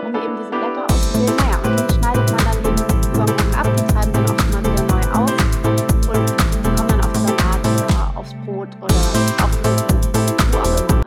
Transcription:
0.02 synth arpeggio sound A3
0.14 grand piano B3 D4 E4 A4, synth arpeggio sound B3
0.27 synth arpeggio sound D4
0.52 grand piano B3 D4 E4 G4, synth arpeggio sound A4
0.64 synth arpeggio sound B4
0.77 synth arpeggio sound D5
0.89 analog synth bass A1, ambient pad C3 G3 A3, synth arpeggio sound G3, grand piano C4 E4 G4 A4, kick, crash, shaker
1.02 synth arpeggio sound A3, closed hi-hat, shaker
1.14 analog synth bass A2, synth arpeggio sound C4, shaker
1.27 grand piano C4 E4 G4 A4, synth arpeggio sound E4, closed hi-hat, shaker
1.39 analog synth bass A1, kick, snare, clap, shaker
1.53 closed hi-hat, shaker
1.64 analog synth bass A2, grand piano C4 E4 G4 B4, synth arpeggio sound C5, shaker
1.77 synth arpeggio sound E5, closed hi-hat, shaker
1.89 analog synth bass A1, kick, shaker
2.03 synth arpeggio sound A3, closed hi-hat, shaker
2.14 analog synth bass A2, grand piano C4 E4 G4 B4, synth arpeggio sound C4, shaker
2.27 synth arpeggio sound E4, closed hi-hat, shaker
2.39 analog synth bass A1, kick, snare, clap, shaker
2.52 synth arpeggio sound A4, closed hi-hat, shaker
2.64 analog synth bass E1, grand piano C4 E4 G4 A4, synth arpeggio sound C5, shaker
2.77 synth arpeggio sound E5, closed hi-hat, shaker
2.89 analog synth bass A1, synth arpeggio sound G3, grand piano C4 E4 G4 A4, kick, shaker
3.03 synth arpeggio sound A3, closed hi-hat, shaker
3.14 analog synth bass A2, synth arpeggio sound C4, shaker
3.27 grand piano C4 E4 G4 A4, synth arpeggio sound E4, closed hi-hat, shaker
3.39 analog synth bass A1, kick, snare, clap, shaker
3.52 closed hi-hat, shaker
3.64 analog synth bass A2, grand piano C4 E4 G4 A4, synth arpeggio sound C5, shaker
3.77 synth arpeggio sound E5, closed hi-hat, shaker
3.89 analog synth bass A1, kick, shaker
4.02 synth arpeggio sound A3, closed hi-hat, shaker
4.14 analog synth bass A2, grand piano C4 E4 G4 A4, synth arpeggio sound C4, shaker
4.27 synth arpeggio sound E4, closed hi-hat, shaker
4.39 analog synth bass A1, kick, snare, clap, shaker
4.52 synth arpeggio sound A4, closed hi-hat, shaker
4.64 analog synth bass E1, grand piano C4 E4 G4 A4, synth arpeggio sound C5, shaker
4.77 synth arpeggio sound E5, closed hi-hat, shaker
4.89 analog synth bass A1, synth arpeggio sound G3, grand piano C4 E4 G4 B4, kick, shaker
5.02 synth arpeggio sound A3, closed hi-hat, shaker
5.14 analog synth bass A2, synth arpeggio sound C4, shaker
5.27 grand piano C4 E4 G4 C5, synth arpeggio sound E4, closed hi-hat, shaker
5.39 analog synth bass A1, kick, snare, clap, shaker
5.52 closed hi-hat, shaker
5.64 analog synth bass A2, grand piano C4 E4 G4 A4, synth arpeggio sound C5, shaker
5.77 synth arpeggio sound E5, closed hi-hat, shaker
5.89 analog synth bass A1, kick, shaker
6.02 synth arpeggio sound A3, closed hi-hat, shaker
6.14 analog synth bass A2, grand piano C4 E4 G4 A4, synth arpeggio sound C4, shaker
6.27 synth arpeggio sound E4, closed hi-hat, shaker
6.39 analog synth bass A1, kick, snare, clap, shaker
6.52 synth arpeggio sound A4, closed hi-hat, shaker
6.64 analog synth bass E1, grand piano C4 E4 G4 A4, synth arpeggio sound C5, shaker
6.77 synth arpeggio sound E5, closed hi-hat, shaker
6.89 analog synth bass A1, synth arpeggio sound G3, grand piano C4 E4 G4 A4, kick, shaker
7.03 synth arpeggio sound A3, closed hi-hat, shaker
7.14 analog synth bass A2, synth arpeggio sound C4, open hi-hat, shaker
7.27 grand piano C4 E4 G4 A4, synth arpeggio sound E4, closed hi-hat, shaker
7.39 analog synth bass A1, kick, snare, clap, shaker
7.52 closed hi-hat, shaker
7.64 analog synth bass A2, grand piano C4 E4 G4 A4, synth arpeggio sound C5, open hi-hat, shaker
7.77 synth arpeggio sound E5, closed hi-hat, shaker
7.89 kick, snare
8.89 analog synth bass A1, synth arpeggio sound G3, grand piano C4 E4 G4 A4, kick, crash, shaker
9.03 closed hi-hat, shaker
9.14 analog synth bass A2, grand piano C4 E4 G4 C5, open hi-hat, shaker
9.28 closed hi-hat, shaker
9.39 analog synth bass A1, synth arpeggio sound G4, kick, snare, clap, shaker
9.53 synth arpeggio sound A4, closed hi-hat, shaker
9.64 analog synth bass A2, grand piano C4 E4 G4 A4, synth arpeggio sound C5, open hi-hat, shaker
9.78 synth arpeggio sound E5, closed hi-hat, shaker
9.89 analog synth bass A1, synth arpeggio sound G3, kick, shaker
10.02 synth arpeggio sound A3, closed hi-hat, shaker
10.14 analog synth bass A2, grand piano C4 E4 G4 A4, open hi-hat, shaker
10.27 synth arpeggio sound E4, closed hi-hat, shaker
10.39 analog synth bass A1, synth arpeggio sound G4, kick, snare, clap, shaker
10.52 grand piano C4 E4 G4 A4, synth arpeggio sound A4, closed hi-hat, shaker
10.64 analog synth bass E1, synth arpeggio sound C5, open hi-hat, shaker
10.77 closed hi-hat, shaker
10.89 analog synth bass A1, synth arpeggio sound G3, grand piano C4 E4 G4 A4, kick, shaker

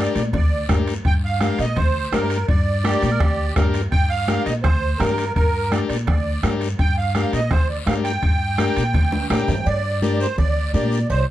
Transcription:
Already playing: transistor combo organ D4 G4 A#4
0.00 accordion D5
0.15 upright bass A#2, accordion D5, high conga, high timbale, short guiro
0.33 upright bass D2, accordion D5, bombo low, low conga, high timbale, long guiro
0.69 upright bass G2, transistor combo organ D4 G4 A#4, bombo low, bombo rim, high conga, high timbale, low timbale, short guiro
0.87 high timbale, short guiro
1.05 upright bass G2, accordion G5, bombo low, high timbale, long guiro
1.25 accordion F5
1.41 transistor combo organ D4 G4 A#4, bombo rim, high conga, high timbale, short guiro
1.59 upright bass A#2, accordion D#5, high timbale, short guiro
1.76 upright bass D2, accordion C5, bombo low, low conga, high timbale, long guiro
2.12 upright bass G2, transistor combo organ D4 G4 A#4, accordion A#4, bombo rim, high conga, high timbale, low timbale, short guiro
2.30 high timbale, short guiro
2.48 upright bass G2, accordion D5, bombo low, high timbale, long guiro
2.84 transistor combo organ D4 G4 A#4, tenor saxophone G4, bombo rim, high conga, high timbale, short guiro
3.02 upright bass A#2, high conga, high timbale, short guiro
3.12 tenor saxophone A#4
3.20 upright bass D2, tenor saxophone G4, bombo low, bombo rim, low conga, high timbale, long guiro
3.48 tenor saxophone G4
3.56 upright bass G2, transistor combo organ D4 G4 A#4, tenor saxophone A#4, bombo low, bombo rim, high conga, low conga, high timbale, low timbale, short guiro
3.74 high timbale, short guiro
3.92 upright bass G2, accordion G5, bombo low, high timbale, long guiro
4.09 accordion F5
4.28 transistor combo organ D4 G4 A#4, bombo rim, high conga, high timbale, short guiro
4.45 upright bass A#2, accordion D#5, high timbale, short guiro
4.63 upright bass D2, accordion C5, bombo low, bombo rim, low conga, high timbale, long guiro
4.98 upright bass G2, transistor combo organ D4 G4 A#4, accordion A#4, bombo rim, high conga, low conga, high timbale, low timbale, short guiro
5.18 high timbale, short guiro
5.34 upright bass G2, accordion A#4, bombo low, high timbale, long guiro
5.71 transistor combo organ D4 G4 A#4, accordion D5, bombo rim, high conga, high timbale, short guiro
5.89 upright bass A#2, accordion D5, high timbale, short guiro
6.07 upright bass D2, accordion D5, bombo low, bombo rim, low conga, high timbale, long guiro
6.43 upright bass G2, transistor combo organ D4 G4 A#4, bombo rim, high conga, high timbale, low timbale, short guiro
6.61 high timbale, short guiro
6.79 upright bass G2, accordion G5, bombo low, high timbale, long guiro
6.98 accordion F5
7.15 transistor combo organ D4 G4 A#4, bombo rim, high conga, high timbale, short guiro
7.33 upright bass A#2, accordion D#5, high timbale, short guiro
7.51 upright bass D2, accordion C5, bombo low, bombo rim, low conga, high timbale, long guiro
7.69 accordion D5
7.86 upright bass G2, transistor combo organ D4 G4 A#4, accordion F5, bombo rim, high conga, high timbale, low timbale, short guiro
8.04 accordion G5, high timbale, short guiro
8.23 upright bass G2, bombo low, high timbale, long guiro
8.58 transistor combo organ D4 G4 A#4, bombo rim, high conga, high timbale, short guiro
8.76 upright bass A#2, high timbale, short guiro
8.94 upright bass D2, bombo low, low conga, high timbale, long guiro
9.12 high conga, high timbale
9.30 upright bass A2, transistor combo organ D4 G4 A#4, accordion G5, bombo rim, high conga, low timbale, short guiro
9.48 upright bass G2, low conga, low timbale, short guiro
9.66 upright bass G2, accordion D5, cowbell, high conga, long guiro
10.02 transistor combo organ D4 G4 A#4, accordion D5, cowbell, high conga, short guiro
10.20 accordion C5, short guiro
10.38 upright bass D2, accordion D5, cowbell, high conga, low conga, long guiro
10.74 upright bass A#2, transistor combo organ D4 G4 A#4, accordion D5, cowbell, high conga, short guiro
10.92 short guiro
11.10 upright bass C2, accordion C5, cowbell, high conga, long guiro

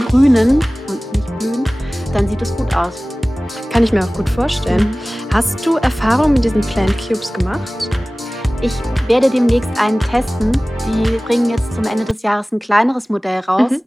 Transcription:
0.09 analog synth bass F1, analog polysynth C4 D#4 G4 A4, kick, closed hi-hat, tambourine, crash
0.23 closed hi-hat
0.36 open hi-hat, tambourine
0.49 analog synth bass A1, closed hi-hat, tambourine
0.62 kick, clap, closed hi-hat, tambourine
0.75 closed hi-hat, tambourine
0.88 open hi-hat, tambourine
1.01 closed hi-hat, tambourine
1.13 analog synth bass F2, analog polysynth C4 D#4 G4 A4, kick, closed hi-hat, tambourine
1.28 analog synth bass F2, closed hi-hat
1.40 open hi-hat, tambourine
1.54 closed hi-hat, tambourine
1.66 kick, clap, closed hi-hat, tambourine
1.80 analog synth bass F1, closed hi-hat
1.93 analog synth bass F2, open hi-hat, tambourine
2.06 analog synth bass F1, closed hi-hat, tambourine
2.18 analog synth bass F1, analog polysynth C4 D#4 G4 A4, kick, closed hi-hat, tambourine
2.32 closed hi-hat
2.45 open hi-hat, tambourine
2.58 analog synth bass A1, closed hi-hat, tambourine
2.71 kick, clap, closed hi-hat, tambourine
2.84 closed hi-hat, tambourine
2.97 open hi-hat, tambourine
3.10 closed hi-hat, tambourine
3.22 analog polysynth C4 D#4 G4 A4, kick, closed hi-hat, tambourine
3.36 analog synth bass F2, closed hi-hat
3.49 open hi-hat, tambourine
3.63 closed hi-hat, tambourine
3.75 kick, clap, closed hi-hat, tambourine
3.89 analog synth bass F1, closed hi-hat
4.01 analog synth bass F2, open hi-hat, tambourine
4.14 analog synth bass F1, closed hi-hat, tambourine
4.26 analog synth bass G1, analog polysynth A#3 D4 F4 A4, kick, closed hi-hat, tambourine
4.40 closed hi-hat
4.53 open hi-hat, tambourine
4.67 analog synth bass A#1, closed hi-hat, tambourine
4.79 kick, clap, closed hi-hat, tambourine
4.93 closed hi-hat, tambourine
5.06 open hi-hat, tambourine
5.19 closed hi-hat, tambourine
5.31 analog synth bass G2, analog polysynth A#3 D4 F4 A4, kick, closed hi-hat, tambourine
5.45 analog synth bass G2, closed hi-hat
5.58 open hi-hat, tambourine
5.71 closed hi-hat, tambourine
5.84 kick, clap, closed hi-hat, tambourine
5.97 analog synth bass G1, closed hi-hat
6.10 analog synth bass G2, open hi-hat, tambourine
6.23 analog synth bass G1, closed hi-hat, tambourine
6.35 analog synth bass G1, analog polysynth A#3 D4 F4 A4, kick, closed hi-hat, tambourine
6.50 closed hi-hat
6.62 open hi-hat, tambourine
6.75 analog synth bass A#1, closed hi-hat, tambourine
6.88 kick, clap, closed hi-hat, tambourine
7.02 closed hi-hat, tambourine
7.14 open hi-hat, tambourine
7.28 closed hi-hat, tambourine
7.39 analog polysynth A#3 D4 F4 A4, kick, closed hi-hat, tambourine
7.54 analog synth bass G2, closed hi-hat, tambourine
7.66 open hi-hat, tambourine
7.80 analog synth bass F2, closed hi-hat, tambourine
7.92 analog synth bass F2, kick, clap, closed hi-hat, tambourine
8.06 closed hi-hat
8.18 analog polysynth A#3 D4 F4 A#4, open hi-hat, tambourine
8.32 closed hi-hat, tambourine
8.44 analog synth bass F1, analog polysynth C4 D#4 G4 A4, kick, closed hi-hat, tambourine
8.58 closed hi-hat
8.71 open hi-hat, tambourine
8.84 analog synth bass A1, closed hi-hat, tambourine
8.96 kick, clap, closed hi-hat, tambourine
9.10 closed hi-hat, tambourine
9.23 open hi-hat, tambourine
9.36 closed hi-hat, tambourine
9.48 analog synth bass F2, analog polysynth C4 D#4 G4 A4, kick, closed hi-hat, tambourine
9.62 analog synth bass F2, closed hi-hat
9.75 open hi-hat, tambourine
9.89 closed hi-hat, tambourine
10.01 kick, clap, closed hi-hat, tambourine
10.14 analog synth bass F1, closed hi-hat
10.27 analog synth bass F2, open hi-hat, tambourine
10.41 analog synth bass F1, closed hi-hat, tambourine
10.52 analog synth bass F1, analog polysynth C4 D#4 G4 A4, kick, closed hi-hat, tambourine
10.67 closed hi-hat
10.79 open hi-hat, tambourine
10.93 analog synth bass A1, closed hi-hat, tambourine
11.05 kick, clap, closed hi-hat, tambourine
11.19 closed hi-hat, tambourine
11.31 open hi-hat, tambourine
11.45 closed hi-hat, tambourine
11.57 analog polysynth C4 D#4 G4 A4, kick, closed hi-hat, tambourine
11.71 analog synth bass F2, closed hi-hat
11.84 open hi-hat, tambourine
11.97 closed hi-hat, tambourine

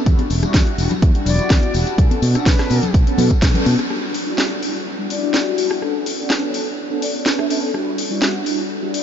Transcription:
0.05 fingered electric bass E2, analog polysynth G3 D4 E4 F#4, kick, closed hi-hat, tambourine
0.19 closed hi-hat, high conga
0.30 fingered electric bass E1, open hi-hat, tambourine
0.42 analog polysynth G3 D4 E4 F#4, muted fingered electric bass stroke, cross-stick, closed hi-hat, tambourine
0.54 fingered electric bass E2, kick, snare, closed hi-hat
0.67 closed hi-hat
0.77 fingered electric bass E1, analog polysynth G3 D4 E4 F#4, open hi-hat, tambourine
0.91 closed hi-hat, tambourine, low conga
1.02 fingered electric bass E2, kick, closed hi-hat
1.13 analog polysynth G3 D4 E4 F#4, closed hi-hat
1.26 fingered electric bass E1, flute D5, open hi-hat, tambourine, low conga
1.38 analog polysynth G3 D4 E4 F#4, muted fingered electric bass stroke, closed hi-hat, tambourine
1.50 fingered electric bass E2, kick, snare, closed hi-hat, tambourine
1.63 closed hi-hat, high conga
1.73 fingered electric bass E1, analog polysynth G3 D4 E4 F#4, open hi-hat, tambourine
1.87 closed hi-hat, tambourine
1.97 fingered electric bass B1, analog polysynth B3 C#4 D4 A4, kick, closed hi-hat
2.11 muted fingered electric bass stroke, closed hi-hat, high conga
2.22 fingered electric bass B2, open hi-hat, tambourine
2.34 analog polysynth B3 C#4 D4 A4, muted fingered electric bass stroke, cross-stick, closed hi-hat, tambourine
2.46 fingered electric bass B1, flute B4, kick, snare, closed hi-hat, tambourine
2.59 cross-stick, snare, closed hi-hat
2.70 fingered electric bass B2, analog polysynth B3 C#4 D4 A4, open hi-hat, tambourine, high conga
2.83 closed hi-hat, tambourine, low conga
2.94 fingered electric bass B1, kick, closed hi-hat, tambourine
3.06 analog polysynth B3 C#4 D4 A4, muted fingered electric bass stroke, closed hi-hat
3.18 fingered electric bass B2, open hi-hat, tambourine, low conga
3.30 muted fingered electric bass stroke, kick, closed hi-hat, tambourine
3.42 fingered electric bass B1, kick, snare, closed hi-hat, tambourine
3.54 analog polysynth B3 C#4 D4 A4, closed hi-hat, low conga
3.66 fingered electric bass B2, open hi-hat, tambourine, high conga
3.79 cross-stick, closed hi-hat, tambourine
3.90 analog polysynth G3 D4 E4 F#4, cross-stick
4.14 open hi-hat
4.26 analog polysynth G3 D4 E4 F#4
4.38 snare
4.62 analog polysynth G3 D4 E4 F#4, open hi-hat
4.98 analog polysynth G3 D4 E4 F#4
5.10 flute D5, open hi-hat
5.22 analog polysynth G3 D4 E4 F#4
5.34 snare
5.57 analog polysynth G3 D4 E4 F#4, open hi-hat
5.71 cross-stick
5.81 analog polysynth B3 C#4 D4 A4, cross-stick
6.06 open hi-hat
6.18 analog polysynth B3 C#4 D4 A4
6.30 cross-stick, snare
6.53 analog polysynth B3 C#4 D4 A4, open hi-hat
6.90 analog polysynth B3 C#4 D4 A4
7.02 flute D5, open hi-hat
7.14 analog polysynth B3 C#4 D4 A4
7.26 snare
7.39 flute E5, cross-stick
7.49 analog polysynth B3 C#4 D4 A4, flute E5, open hi-hat
7.73 analog polysynth G3 D4 E4 F#4, cross-stick
7.98 open hi-hat
8.10 analog polysynth G3 D4 E4 F#4
8.22 snare
8.46 analog polysynth G3 D4 E4 F#4, open hi-hat
8.82 analog polysynth G3 D4 E4 F#4
8.94 flute D5, open hi-hat

